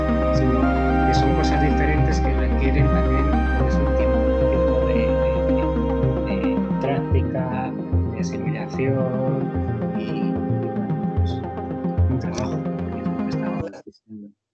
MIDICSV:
0, 0, Header, 1, 5, 480
1, 0, Start_track
1, 0, Key_signature, -3, "minor"
1, 0, Tempo, 540541
1, 555, Time_signature, 4, 2, 24, 8
1, 6315, Key_signature, -4, "minor"
1, 12092, End_track
2, 0, Start_track
2, 0, Title_t, "Soft synth lead"
2, 0, Program_c, 0, 80
2, 0, Note_on_c, 0, 75, 102
2, 555, Note_on_c, 0, 77, 104
2, 569, Note_off_c, 0, 75, 0
2, 794, Note_on_c, 0, 79, 114
2, 808, Note_off_c, 0, 77, 0
2, 2235, Note_off_c, 0, 79, 0
2, 2474, Note_on_c, 0, 75, 102
2, 2957, Note_on_c, 0, 79, 109
2, 2971, Note_off_c, 0, 75, 0
2, 3198, Note_on_c, 0, 72, 103
2, 3211, Note_off_c, 0, 79, 0
2, 5836, Note_off_c, 0, 72, 0
2, 12092, End_track
3, 0, Start_track
3, 0, Title_t, "Ambient pad"
3, 0, Program_c, 1, 92
3, 0, Note_on_c, 1, 51, 79
3, 0, Note_on_c, 1, 60, 71
3, 0, Note_on_c, 1, 63, 69
3, 0, Note_on_c, 1, 67, 87
3, 2464, Note_off_c, 1, 67, 0
3, 2477, Note_on_c, 1, 70, 84
3, 6278, Note_off_c, 1, 63, 0
3, 6279, Note_off_c, 1, 51, 0
3, 6279, Note_off_c, 1, 60, 0
3, 6304, Note_off_c, 1, 70, 0
3, 6315, Note_on_c, 1, 56, 67
3, 6315, Note_on_c, 1, 60, 67
3, 6315, Note_on_c, 1, 67, 84
3, 6316, Note_on_c, 1, 53, 71
3, 10144, Note_off_c, 1, 67, 0
3, 10157, Note_on_c, 1, 65, 85
3, 12092, Note_off_c, 1, 53, 0
3, 12092, Note_off_c, 1, 56, 0
3, 12092, Note_off_c, 1, 60, 0
3, 12092, Note_off_c, 1, 65, 0
3, 12092, End_track
4, 0, Start_track
4, 0, Title_t, "Synth arpeggio sound"
4, 0, Program_c, 2, 84
4, 76, Note_on_c, 2, 58, 84
4, 111, Note_off_c, 2, 58, 0
4, 195, Note_on_c, 2, 60, 74
4, 253, Note_off_c, 2, 60, 0
4, 314, Note_on_c, 2, 48, 98
4, 373, Note_off_c, 2, 48, 0
4, 435, Note_on_c, 2, 53, 74
4, 522, Note_off_c, 2, 53, 0
4, 554, Note_on_c, 2, 60, 81
4, 612, Note_off_c, 2, 60, 0
4, 674, Note_on_c, 2, 63, 72
4, 732, Note_off_c, 2, 63, 0
4, 794, Note_on_c, 2, 58, 72
4, 830, Note_off_c, 2, 58, 0
4, 914, Note_on_c, 2, 60, 80
4, 972, Note_off_c, 2, 60, 0
4, 1034, Note_on_c, 2, 48, 103
4, 1092, Note_off_c, 2, 48, 0
4, 1152, Note_on_c, 2, 53, 72
4, 1241, Note_off_c, 2, 53, 0
4, 1272, Note_on_c, 2, 60, 78
4, 1331, Note_off_c, 2, 60, 0
4, 1393, Note_on_c, 2, 63, 74
4, 1452, Note_off_c, 2, 63, 0
4, 1514, Note_on_c, 2, 58, 85
4, 1549, Note_off_c, 2, 58, 0
4, 1635, Note_on_c, 2, 60, 74
4, 1693, Note_off_c, 2, 60, 0
4, 1755, Note_on_c, 2, 48, 105
4, 1813, Note_off_c, 2, 48, 0
4, 1874, Note_on_c, 2, 53, 72
4, 1962, Note_off_c, 2, 53, 0
4, 1995, Note_on_c, 2, 60, 80
4, 2053, Note_off_c, 2, 60, 0
4, 2114, Note_on_c, 2, 63, 69
4, 2173, Note_off_c, 2, 63, 0
4, 2234, Note_on_c, 2, 58, 76
4, 2269, Note_off_c, 2, 58, 0
4, 2354, Note_on_c, 2, 60, 77
4, 2413, Note_off_c, 2, 60, 0
4, 2474, Note_on_c, 2, 48, 101
4, 2532, Note_off_c, 2, 48, 0
4, 2594, Note_on_c, 2, 53, 78
4, 2682, Note_off_c, 2, 53, 0
4, 2713, Note_on_c, 2, 60, 77
4, 2772, Note_off_c, 2, 60, 0
4, 2834, Note_on_c, 2, 63, 77
4, 2893, Note_off_c, 2, 63, 0
4, 2953, Note_on_c, 2, 58, 85
4, 2989, Note_off_c, 2, 58, 0
4, 3074, Note_on_c, 2, 60, 72
4, 3132, Note_off_c, 2, 60, 0
4, 3192, Note_on_c, 2, 48, 98
4, 3252, Note_off_c, 2, 48, 0
4, 3312, Note_on_c, 2, 53, 76
4, 3400, Note_off_c, 2, 53, 0
4, 3431, Note_on_c, 2, 60, 83
4, 3491, Note_off_c, 2, 60, 0
4, 3554, Note_on_c, 2, 63, 72
4, 3612, Note_off_c, 2, 63, 0
4, 3674, Note_on_c, 2, 58, 82
4, 3709, Note_off_c, 2, 58, 0
4, 3794, Note_on_c, 2, 60, 70
4, 3852, Note_off_c, 2, 60, 0
4, 3914, Note_on_c, 2, 48, 101
4, 3972, Note_off_c, 2, 48, 0
4, 4034, Note_on_c, 2, 53, 72
4, 4122, Note_off_c, 2, 53, 0
4, 4156, Note_on_c, 2, 60, 77
4, 4213, Note_off_c, 2, 60, 0
4, 4276, Note_on_c, 2, 63, 75
4, 4333, Note_off_c, 2, 63, 0
4, 4396, Note_on_c, 2, 58, 79
4, 4430, Note_off_c, 2, 58, 0
4, 4515, Note_on_c, 2, 60, 77
4, 4573, Note_off_c, 2, 60, 0
4, 4636, Note_on_c, 2, 48, 102
4, 4693, Note_off_c, 2, 48, 0
4, 4755, Note_on_c, 2, 53, 78
4, 4842, Note_off_c, 2, 53, 0
4, 4874, Note_on_c, 2, 60, 88
4, 4932, Note_off_c, 2, 60, 0
4, 4994, Note_on_c, 2, 63, 72
4, 5052, Note_off_c, 2, 63, 0
4, 5116, Note_on_c, 2, 58, 73
4, 5150, Note_off_c, 2, 58, 0
4, 5235, Note_on_c, 2, 60, 78
4, 5293, Note_off_c, 2, 60, 0
4, 5354, Note_on_c, 2, 48, 103
4, 5413, Note_off_c, 2, 48, 0
4, 5474, Note_on_c, 2, 53, 78
4, 5562, Note_off_c, 2, 53, 0
4, 5594, Note_on_c, 2, 55, 76
4, 5653, Note_off_c, 2, 55, 0
4, 5714, Note_on_c, 2, 60, 96
4, 5802, Note_off_c, 2, 60, 0
4, 5835, Note_on_c, 2, 55, 82
4, 5870, Note_off_c, 2, 55, 0
4, 5954, Note_on_c, 2, 53, 72
4, 6012, Note_off_c, 2, 53, 0
4, 6074, Note_on_c, 2, 67, 74
4, 6133, Note_off_c, 2, 67, 0
4, 6194, Note_on_c, 2, 51, 77
4, 6281, Note_off_c, 2, 51, 0
4, 6314, Note_on_c, 2, 41, 96
4, 6373, Note_off_c, 2, 41, 0
4, 6435, Note_on_c, 2, 46, 74
4, 6522, Note_off_c, 2, 46, 0
4, 6555, Note_on_c, 2, 53, 71
4, 6613, Note_off_c, 2, 53, 0
4, 6676, Note_on_c, 2, 56, 70
4, 6733, Note_off_c, 2, 56, 0
4, 6795, Note_on_c, 2, 51, 75
4, 6830, Note_off_c, 2, 51, 0
4, 6916, Note_on_c, 2, 53, 70
4, 6974, Note_off_c, 2, 53, 0
4, 7035, Note_on_c, 2, 41, 101
4, 7093, Note_off_c, 2, 41, 0
4, 7155, Note_on_c, 2, 46, 69
4, 7242, Note_off_c, 2, 46, 0
4, 7276, Note_on_c, 2, 53, 82
4, 7333, Note_off_c, 2, 53, 0
4, 7395, Note_on_c, 2, 56, 70
4, 7453, Note_off_c, 2, 56, 0
4, 7515, Note_on_c, 2, 51, 73
4, 7550, Note_off_c, 2, 51, 0
4, 7635, Note_on_c, 2, 53, 69
4, 7693, Note_off_c, 2, 53, 0
4, 7755, Note_on_c, 2, 41, 100
4, 7813, Note_off_c, 2, 41, 0
4, 7874, Note_on_c, 2, 46, 72
4, 7962, Note_off_c, 2, 46, 0
4, 7995, Note_on_c, 2, 53, 75
4, 8053, Note_off_c, 2, 53, 0
4, 8115, Note_on_c, 2, 56, 70
4, 8173, Note_off_c, 2, 56, 0
4, 8235, Note_on_c, 2, 51, 78
4, 8270, Note_off_c, 2, 51, 0
4, 8355, Note_on_c, 2, 53, 73
4, 8413, Note_off_c, 2, 53, 0
4, 8476, Note_on_c, 2, 41, 90
4, 8533, Note_off_c, 2, 41, 0
4, 8595, Note_on_c, 2, 46, 74
4, 8682, Note_off_c, 2, 46, 0
4, 8715, Note_on_c, 2, 53, 80
4, 8773, Note_off_c, 2, 53, 0
4, 8835, Note_on_c, 2, 56, 66
4, 8893, Note_off_c, 2, 56, 0
4, 8957, Note_on_c, 2, 51, 76
4, 8991, Note_off_c, 2, 51, 0
4, 9076, Note_on_c, 2, 53, 69
4, 9134, Note_off_c, 2, 53, 0
4, 9196, Note_on_c, 2, 41, 96
4, 9253, Note_off_c, 2, 41, 0
4, 9317, Note_on_c, 2, 46, 70
4, 9403, Note_off_c, 2, 46, 0
4, 9436, Note_on_c, 2, 53, 77
4, 9494, Note_off_c, 2, 53, 0
4, 9556, Note_on_c, 2, 56, 71
4, 9613, Note_off_c, 2, 56, 0
4, 9676, Note_on_c, 2, 51, 83
4, 9710, Note_off_c, 2, 51, 0
4, 9797, Note_on_c, 2, 53, 69
4, 9854, Note_off_c, 2, 53, 0
4, 9915, Note_on_c, 2, 41, 100
4, 9973, Note_off_c, 2, 41, 0
4, 10036, Note_on_c, 2, 46, 71
4, 10122, Note_off_c, 2, 46, 0
4, 10155, Note_on_c, 2, 53, 83
4, 10213, Note_off_c, 2, 53, 0
4, 10277, Note_on_c, 2, 56, 72
4, 10334, Note_off_c, 2, 56, 0
4, 10395, Note_on_c, 2, 51, 72
4, 10430, Note_off_c, 2, 51, 0
4, 10515, Note_on_c, 2, 53, 70
4, 10573, Note_off_c, 2, 53, 0
4, 10635, Note_on_c, 2, 41, 98
4, 10693, Note_off_c, 2, 41, 0
4, 10755, Note_on_c, 2, 46, 70
4, 10842, Note_off_c, 2, 46, 0
4, 10876, Note_on_c, 2, 53, 73
4, 10933, Note_off_c, 2, 53, 0
4, 10995, Note_on_c, 2, 56, 74
4, 11053, Note_off_c, 2, 56, 0
4, 11115, Note_on_c, 2, 51, 80
4, 11150, Note_off_c, 2, 51, 0
4, 11235, Note_on_c, 2, 53, 73
4, 11293, Note_off_c, 2, 53, 0
4, 11354, Note_on_c, 2, 41, 100
4, 11412, Note_off_c, 2, 41, 0
4, 11473, Note_on_c, 2, 46, 72
4, 11561, Note_off_c, 2, 46, 0
4, 11593, Note_on_c, 2, 53, 78
4, 11652, Note_off_c, 2, 53, 0
4, 11713, Note_on_c, 2, 56, 69
4, 11772, Note_off_c, 2, 56, 0
4, 11833, Note_on_c, 2, 51, 76
4, 11869, Note_off_c, 2, 51, 0
4, 11954, Note_on_c, 2, 53, 69
4, 12013, Note_off_c, 2, 53, 0
4, 12092, End_track
5, 0, Start_track
5, 0, Title_t, "Analog synth bass"
5, 0, Program_c, 3, 38
5, 0, Note_on_c, 3, 36, 89
5, 6290, Note_off_c, 3, 36, 0
5, 12092, End_track
0, 0, End_of_file